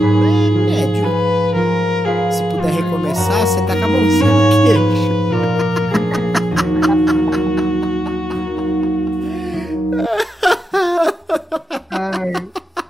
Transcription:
<<
  \new Staff \with { instrumentName = "Viola" } { \time 3/4 \key ees \minor \tempo 4 = 54 aes'4 ces''8 bes'8 aes'8 f'8 | ges'8 bes'8 des''8 ces''8 bes'8 aes'8 | ges'2~ ges'8 r8 | }
  \new Staff \with { instrumentName = "Harp" } { \time 3/4 \key ees \minor <aes' ces'' aes'' ces''' des'''>4 <aes' f'' aes''>4 <f' ces'' f''>4 | <bes' ges'' bes''>4 <aes' f'' aes''>4 <f' d'' f''>4 | <ees' bes' ees''>2. | }
  \new Staff \with { instrumentName = "Harp" } { \clef bass \time 3/4 \key ees \minor <aes, aes>8 <f aes f'>4 <f aes f'>4 <f aes f'>8 | ges,8 <ges bes ees'>8 aes,8 <f ces' f'>8 bes,8 <f bes d'>8 | ees,8 <ges bes ees'>4 <ges bes ees'>4 <ges bes ees'>8 | }
>>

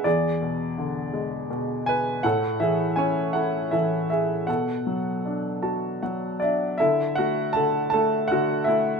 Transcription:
<<
  \new Staff \with { instrumentName = "Upright piano" } { \time 3/4 \key b \dorian \tempo 4 = 80 << { <gis' d''>2~ <gis' d''>8 <b' gis''>8 | <a' fis''>8 <gis' e''>8 <cis'' gis''>8 <a' fis''>8 <a' e''>8 <gis' e''>8 | <a' fis''>2~ <a' fis''>8 <d' d''>8 | \key d \major <e' a' e''>8 <fis' fis''>8 <a' a''>8 <a' a''>8 <fis' fis''>8 <e' e''>8 | } \\ { r2. | r2. | r4. a''8 fis''8 e''8 | r2. | } >> }
  \new Staff \with { instrumentName = "Upright piano" } { \clef bass \time 3/4 \key b \dorian e,8 b,8 d8 gis8 b,4 | a,8 e8 cis'8 e'8 e4 | b,8 fis8 d'8 fis'8 fis4 | \key d \major d8 a8 d8 a8 d8 a8 | }
>>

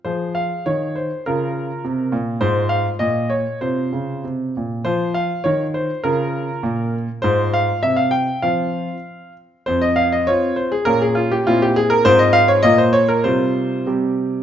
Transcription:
<<
  \new Staff \with { instrumentName = "Grand piano" } { \time 2/4 \key f \minor \tempo 4 = 100 << { c''8 f''8 des''8 c''8 | bes'4. r8 | c''8 f''8 ees''8 des''8 | c''4 r4 |
c''8 f''8 des''8 c''8 | bes'4. r8 | c''8 f''8 e''16 f''16 g''8 | f''4. r8 |
c''16 ees''16 f''16 ees''16 des''8 c''16 aes'16 | bes'16 aes'16 f'16 g'16 f'16 g'16 aes'16 bes'16 | c''16 ees''16 f''16 des''16 ees''16 c''16 des''16 bes'16 | c''4 r4 | } \\ { aes'2 | f'4 r4 | f'4 r4 | f'4 r4 |
f'2 | f'4 r4 | f'4 r4 | r2 |
r2 | r2 | r2 | r2 | } >> }
  \new Staff \with { instrumentName = "Grand piano" } { \clef bass \time 2/4 \key f \minor f4 ees4 | des4 c8 bes,8 | aes,4 bes,4 | c8 des8 c8 bes,8 |
f4 ees4 | des4 bes,4 | aes,4 c4 | <f c' f'>4 r4 |
f,4 <c' f'>4 | <bes, des' f'>4 <bes, c' e'>4 | <aes, c' f'>4 <bes, bes f'>4 | <c g f'>4 <c g g'>4 | }
>>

